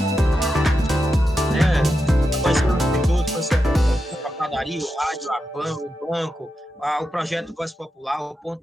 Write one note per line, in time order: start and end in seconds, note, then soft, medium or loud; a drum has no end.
0.00 0.16 G2 loud
0.00 0.95 B4 medium
0.00 0.95 E5 medium
0.00 0.95 A5 medium
0.00 3.75 E6 medium
0.08 tambourine soft
0.08 shaker soft
0.18 0.53 D2 loud
0.18 0.34 D3 loud
0.18 0.34 D4 medium
0.18 0.34 E4 medium
0.18 0.34 G4 medium
0.18 3.74 A4 medium
0.18 0.34 C5 loud
0.18 kick loud
0.18 ride medium
0.18 tambourine medium
0.18 shaker soft
0.32 shaker soft
0.42 open hi-hat loud
0.42 ride medium
0.42 tambourine medium
0.42 shaker medium
0.55 0.87 D2 loud
0.55 0.80 D3 medium
0.55 0.80 D4 medium
0.55 0.80 E4 medium
0.55 0.80 G4 medium
0.55 0.80 D5 loud
0.55 clap soft
0.55 tambourine soft
0.55 shaker soft
0.65 3.75 D5 medium
0.65 kick loud
0.65 clap loud
0.65 ride medium
0.65 tambourine medium
0.65 shaker soft
0.78 tambourine soft
0.78 high conga medium
0.78 shaker soft
0.89 1.35 D2 loud
0.89 1.14 D3 medium
0.89 1.14 D4 medium
0.89 1.14 E4 medium
0.89 1.14 G4 medium
0.89 1.14 C5 medium
0.89 open hi-hat medium
0.89 ride medium
0.89 tambourine medium
0.89 shaker medium
1.03 3.75 G5 medium
1.03 tambourine soft
1.03 shaker soft
1.13 kick loud
1.13 ride medium
1.13 tambourine medium
1.13 shaker soft
1.26 tambourine soft
1.26 shaker soft
1.37 1.72 D2 loud
1.37 1.62 D3 medium
1.37 1.62 D4 medium
1.37 1.62 E4 medium
1.37 1.62 G4 medium
1.37 1.62 D5 medium
1.37 open hi-hat loud
1.37 ride medium
1.37 tambourine medium
1.37 shaker medium
1.51 tambourine soft
1.51 high conga medium
1.51 shaker soft
1.61 kick loud
1.61 clap loud
1.61 ride medium
1.61 tambourine soft
1.61 shaker soft
1.74 2.06 D2 loud
1.74 1.89 D3 medium
1.74 1.89 D4 medium
1.74 1.89 E4 medium
1.74 1.89 G4 medium
1.74 1.89 C5 medium
1.74 tambourine soft
1.74 shaker soft
1.85 open hi-hat medium
1.85 ride medium
1.85 tambourine medium
1.85 high conga medium
1.85 shaker medium
1.98 tambourine soft
1.98 shaker soft
2.08 2.43 C2 loud
2.08 2.25 C3 loud
2.08 2.25 D4 medium
2.08 2.25 E4 medium
2.08 2.25 A4 medium
2.08 2.25 C5 loud
2.08 kick loud
2.08 ride medium
2.08 tambourine medium
2.08 shaker soft
2.22 tambourine soft
2.22 shaker soft
2.32 open hi-hat loud
2.32 ride medium
2.32 tambourine medium
2.32 shaker medium
2.45 2.78 C2 loud
2.45 2.70 C3 loud
2.45 2.70 D4 medium
2.45 2.70 E4 medium
2.45 2.70 A4 medium
2.45 2.70 D5 loud
2.45 clap soft
2.45 tambourine soft
2.45 shaker soft
2.56 kick loud
2.56 clap loud
2.56 ride medium
2.56 tambourine soft
2.56 shaker soft
2.69 tambourine soft
2.69 high conga loud
2.69 shaker soft
2.80 3.02 C2 medium
2.80 3.05 C3 medium
2.80 3.05 D4 medium
2.80 3.05 E4 medium
2.80 3.05 A4 medium
2.80 3.05 C5 medium
2.80 open hi-hat medium
2.80 ride medium
2.80 tambourine medium
2.80 shaker medium
2.93 tambourine soft
2.93 shaker soft
3.04 kick loud
3.04 ride medium
3.04 tambourine soft
3.04 shaker soft
3.18 tambourine soft
3.18 shaker soft
3.27 open hi-hat loud
3.27 ride medium
3.27 tambourine loud
3.27 high conga medium
3.27 shaker medium
3.41 tambourine soft
3.41 shaker soft
3.51 kick loud
3.51 clap loud
3.51 ride medium
3.51 tambourine medium
3.51 shaker soft
3.65 3.75 C2 loud
3.65 3.75 C3 loud
3.65 3.75 D4 medium
3.65 3.75 E4 medium
3.65 3.74 A4 medium
3.65 3.75 D5 loud
3.65 tambourine soft
3.65 shaker soft
3.75 3.97 A1 loud
3.75 3.93 C4 medium
3.75 3.93 G4 medium
3.75 3.93 A4 medium
3.75 5.62 A4 medium
3.75 3.93 B4 loud
3.75 kick loud
3.75 crash medium
3.75 tambourine medium
3.83 5.62 D5 medium
3.88 tambourine soft
4.14 5.86 G5 medium